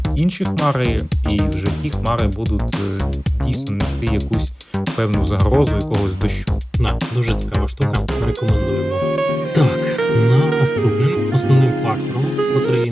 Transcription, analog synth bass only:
\new Staff \with { instrumentName = "Analog synth bass" } { \clef bass \time 4/4 \key ees \mixolydian \tempo 4 = 112 ees,16 r8 g,16 r8 ees,8 r16 ees,16 ees8 ees,8 g,,8 | aes,,16 r8 bes,,16 r8 des,8 r16 des,16 des8 des,8 des,8 | ees,16 r8 g,16 r8 ees,8 r16 ees,16 ees8 ees,8 g,,8 | aes,,16 r8 bes,,16 r8 aes,,8 aes,16 r16 aes,16 aes,,16 c,16 bes,,16 r16 aes,,16 |
r1 | r1 | }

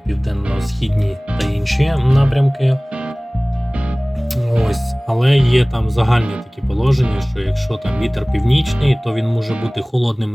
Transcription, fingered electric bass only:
\new Staff \with { instrumentName = "Fingered electric bass" } { \clef bass \time 4/4 \key c \minor \tempo 4 = 73 c,8 bes,,8 aes,,16 r16 bes,,8 c,8 aes,,16 r4 r16 | bes,,8 c,8 d,16 r16 c,8 r8 bes,,8 c,8 r8 | c,8 bes,,8 aes,,16 r16 bes,,8 c,8 aes,,16 r4 r16 | }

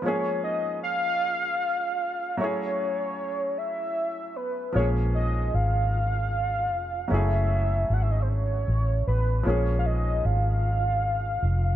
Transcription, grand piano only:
\new Staff \with { instrumentName = "Grand piano" } { \time 6/8 \key bes \minor \tempo 4. = 51 <f aes bes des' aes'>2. | <ges a des' fes' aes'>2. | <f aes bes des' aes'>2. | <ges aes a des' fes' aes'>2. |
<f aes bes des' aes'>2. | }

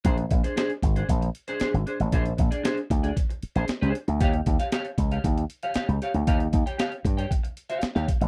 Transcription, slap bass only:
\new Staff \with { instrumentName = "Slap bass" } { \clef bass \time 4/4 \key bes \mixolydian \tempo 4 = 116 bes,,8 bes,,16 r8. aes,,8 bes,,8 r8. aes,,16 r16 a,,16 | bes,,8 bes,,16 r8. d,8 r8. bes,,16 r16 des,16 r16 d,16 | ees,8 ees,16 r8. des,8 ees,8 r8. des,16 r16 d,16 | ees,8 ees,16 r8. g,8 r4 r16 ees,16 r16 a,,16 | }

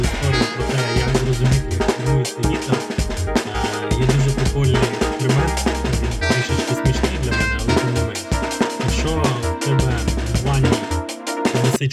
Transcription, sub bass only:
\new Staff \with { instrumentName = "Sub bass" } { \clef bass \time 4/4 \key f \dorian \tempo 4 = 163 f,,8 f,16 aes,,16 r8 bes,,16 r4 f,,4~ f,,16~ | f,,8 f,16 aes,,16 r8 bes,,16 r2 r16 | f,,8 f,16 aes,,16 r8 bes,,16 r4 f,,4~ f,,16~ | f,,8 f,16 aes,,16 r8 bes,,16 r8. c,4. |
c,8 g,,16 e,16 r8 e,16 r4 c,4~ c,16~ | c,8 g,,16 e,16 r8 e,16 r2 r16 | c,8 g,,16 e,16 r8 e,16 r4 c,4~ c,16~ | c,8 g,,16 e,16 r8 e,16 r2 r16 | }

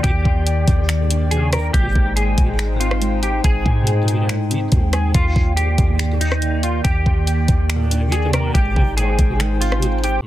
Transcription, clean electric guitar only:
\new Staff \with { instrumentName = "Clean electric guitar" } { \time 4/4 \key ees \major \tempo 4 = 141 g'2. aes'8 bes'8 | g'4 aes'4. f'4 g'8 | aes'2 r4. aes'8 | f'4 g'4. ees'4 f'8 |
g'2. aes'8 bes'8 | g'4 aes'4. f'4 g'8 | }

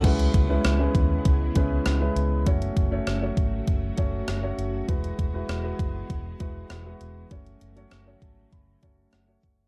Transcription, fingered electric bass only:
\new Staff \with { instrumentName = "Fingered electric bass" } { \clef bass \time 4/4 \key fis \minor \tempo 4 = 99 cis,8 cis,8 cis,8 dis,8 cis,8 cis,8 cis,8 cis,8 | fis,,8 fis,,8 fis,,8 gis,,8 fis,,8 fis,,8 fis,,8 fis,,8 | e,,8 e,,8 e,,8 fis,,8 e,,8 e,,8 e,,8 e,,8 | fis,,8 fis,,8 fis,,8 gis,,8 fis,,8 fis,,8 fis,,8 fis,,8 | }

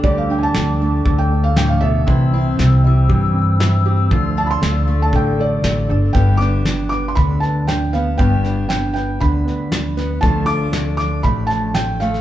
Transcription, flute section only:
\new Staff \with { instrumentName = "Flute section" } { \time 4/4 \key g \mixolydian \tempo 4 = 118 << { d'''1 | e'''1~ | e'''1 | r1 |
r1 | r1 | } \\ { <a' a''>1 | <c'' g''>1 | <d'' f''>1 | r1 |
r1 | r1 | } >> }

